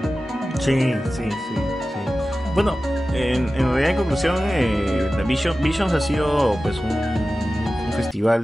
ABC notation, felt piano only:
X:1
M:4/4
L:1/8
Q:1/4=118
K:C#dor
V:1 name="Felt piano"
D B, C D A,2 C2 | C2 E C C2 E C | C2 E C C2 E C | D2 F D D2 F C |]